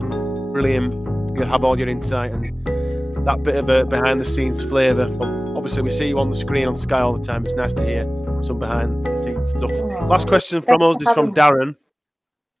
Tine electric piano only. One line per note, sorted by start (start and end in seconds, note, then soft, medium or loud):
0.11 0.57 F#3 medium
0.11 0.57 B3 medium
0.11 0.57 D#4 medium
0.11 0.57 G#4 loud
0.61 1.03 F#3 medium
0.61 1.03 B3 medium
0.61 1.03 D#4 medium
0.61 1.03 G#4 medium
1.06 1.36 F#3 medium
1.06 1.36 B3 medium
1.06 1.36 D#4 medium
1.06 1.37 G#4 medium
1.38 1.64 E3 medium
1.38 1.64 B3 medium
1.38 1.64 C#4 medium
1.38 1.64 G#4 loud
1.88 2.11 E3 medium
1.88 2.12 B3 medium
1.88 2.12 C#4 medium
1.88 2.12 G#4 medium
2.66 3.12 E3 medium
2.66 3.12 B3 medium
2.66 3.12 C#4 medium
2.66 3.12 G#4 loud
3.16 3.58 E3 medium
3.16 3.58 B3 medium
3.16 3.59 C#4 medium
3.16 3.59 G#4 medium
3.62 3.92 E3 medium
3.62 3.92 B3 medium
3.62 3.92 C#4 medium
3.62 3.92 G#4 medium
3.94 4.19 E3 medium
3.94 4.19 B3 medium
3.94 4.19 C#4 medium
3.94 4.19 G#4 loud
4.44 4.67 E3 medium
4.44 4.67 B3 medium
4.44 4.67 C#4 medium
4.44 4.67 G#4 medium
4.90 5.19 F#3 medium
4.90 5.19 B3 medium
4.90 5.19 D#4 medium
4.90 5.20 G#4 loud
5.21 5.67 F#3 medium
5.21 5.67 B3 medium
5.21 5.68 D#4 medium
5.21 5.68 G#4 loud
5.72 6.14 F#3 medium
5.72 6.14 B3 medium
5.72 6.14 D#4 medium
5.72 6.14 G#4 medium
6.17 6.47 F#3 medium
6.17 6.47 B3 medium
6.17 6.47 D#4 medium
6.17 6.47 G#4 medium
6.49 6.74 E3 medium
6.49 6.74 B3 medium
6.49 6.74 C#4 medium
6.49 6.74 G#4 loud
6.99 7.22 E3 medium
6.99 7.22 B3 medium
6.99 7.22 C#4 medium
6.99 7.22 G#4 medium
7.76 8.22 E3 medium
7.76 8.23 B3 medium
7.76 8.23 C#4 medium
7.76 8.23 G#4 loud
8.27 8.69 E3 medium
8.27 8.69 B3 medium
8.27 8.69 C#4 medium
8.27 8.69 G#4 medium
8.72 9.02 E3 medium
8.72 9.02 B3 medium
8.72 9.02 C#4 medium
8.72 9.02 G#4 medium
9.04 9.30 E3 medium
9.04 9.30 B3 medium
9.04 9.30 C#4 medium
9.04 9.30 G#4 loud
9.55 9.77 E3 medium
9.55 9.78 B3 medium
9.55 9.78 C#4 medium
9.55 9.78 G#4 medium
10.00 10.30 F#3 medium
10.00 10.30 B3 medium
10.00 10.30 D#4 medium
10.00 10.30 G#4 loud
10.32 10.40 F#3 loud
10.32 10.40 B3 medium
10.32 10.40 D#4 medium
10.32 10.40 G#4 loud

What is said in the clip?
brilliant to have all your insight and that bit of a behind the scenes flavour. Obviously, we see you on the screen on Sky all the time. It's nice to hear some behind the scenes stuff. Aw, Last question from us is from Darren.